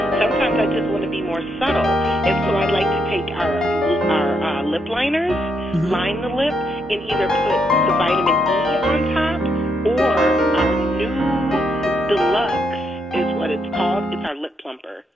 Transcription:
Already playing: G1 C2 D#3 A#3 C4 D#4 F4 G4 G#4 C5 D5 D#5 F5
0.12 F4 D5
0.31 D#4 C5
0.50 D#3 A#3 C4 D#4 A#4
1.66 D#2 G4 D#5
1.84 A#4 G5
2.05 A#4 G5
2.24 D#3 G3 C4 A#4 F5
2.42 G4 D#5
2.61 G#4 F5
2.81 G5
2.85 A#4
3.40 F2 D#5
3.44 G#4
3.61 G#4 F5
3.82 F4 D5
4.01 F3 G#3 D#4 C5
5.29 C2 G4 D#5
5.91 D#3 A#3 C4
6.50 A#4 G5
7.09 G1 A#4 G5
7.30 C5 G#5
7.50 D5 A#5
7.70 D#3 A#3 C4 D#5 C6
7.89 F5 D6
8.08 G5 D#6
8.26 D#5 C6
8.46 D5 A#5
8.65 A#4 G5
8.83 D#2 D#4 C5
9.40 D#3 G3 C4
9.98 G4 D#5
10.17 D#4 C5
10.38 D4 A#4
10.58 C2 D#4 C5
11.19 D#3 A#3 C4 D#4
11.51 G4 D#5
11.83 G4 D#5
12.17 A#4 G5
12.49 F2 C5 G#5
13.11 F3 G#3 C4 G5
13.15 C5
13.73 F3 G#3 C4 G#4 F5

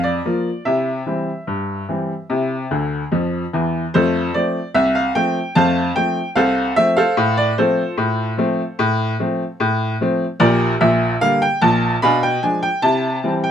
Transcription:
Already playing: F2
0.04 D5
0.25 F3 A#3 F4
0.65 C3 E4 E5
1.06 E3 G3 C4
1.47 G2
1.89 E3 G3 C4
2.30 C3 E4
2.71 D2 D3
3.12 F2 F3
3.53 E2 E3
3.94 F2 A3 F4 A4 C5
4.34 F3 A3 C4 D5
4.74 C2 E5
4.95 F5
5.15 F3 A3 C4 G5
5.55 F2 A3 C5 F5 A5
5.96 F3 A3 C4 G5
6.36 C2 A4 C5 F5
6.76 F3 A3 C4 E5
6.97 A4 C5 F5
7.17 A2
7.37 D5
7.58 F3 A3 C4 F4 A4 C5
7.97 A2
8.38 F3 A3 C4
8.79 A2
9.20 F3 A3 C4
9.60 A2
10.01 F3 A3 C4
10.40 A#1 A#2 G4 A#4 D5
10.81 A#1 A#2 E5
11.21 D3 G3 A#3 F5
11.42 G5
11.61 A#1 A#2 A5
12.02 B2 D4 F5 G#5 B5
12.23 G5
12.43 F3 G#3 D4 G#5
12.63 G5
12.82 C3 E4 A5
13.24 E3 G3 C4
13.44 G5

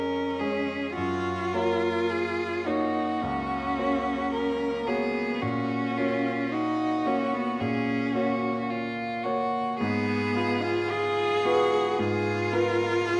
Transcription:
Already playing: F2 G#3 C#4 G#4 A#4 C#5
0.39 G#3 G#4 C#5
0.94 F#2 F4 F#4
1.54 A#3 F#4 A#4 C#5
2.10 G#4
2.66 A#3 D#4 F#4 C#5
3.21 C#2 C#4
3.78 A#3 F#4 C#5
4.33 A#4
4.86 A#3 B3 F#4 G#4 C#5
5.42 A#2 C#4 F#4
5.98 A#3 F4 F#4 C#5
6.52 D#4 F#4
7.06 A#3 C#4 F#4 C#5
7.34 B3
7.60 A#2 C#4 G#4
8.15 A#3 F#4 C#5
8.70 F4
9.24 A#3 F#4 C#5
9.78 G#2 B3 G#4
10.36 B3 F4 B4
10.62 F4
10.89 F4 G#4
11.45 B3 F4 F#4 B4
11.98 G#2 F4 G#4
12.52 B3 F4 A#4 B4
13.06 G#4

